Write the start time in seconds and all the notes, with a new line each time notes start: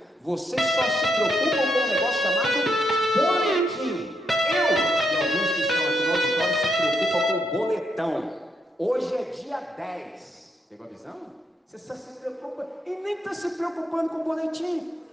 0.58 E5
0.82 D#5
1.05 E5
1.31 D#5
1.53 C#5
1.98 C#5
2.45 B4
2.67 A4
2.90 A4
4.30 E5
4.53 D5
4.77 E5
5.00 D#5
5.22 C#5
5.69 B4
6.16 B4
6.41 D#5
6.64 E5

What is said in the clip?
vocês só se preocupam com um negócio chamado boletim. Eu e alguns que estão aqui no auditório se preocupam com boletão. Hoje é dia 10. Pegou a visão? Você só se preocupa e nem está se preocupando com o boletim.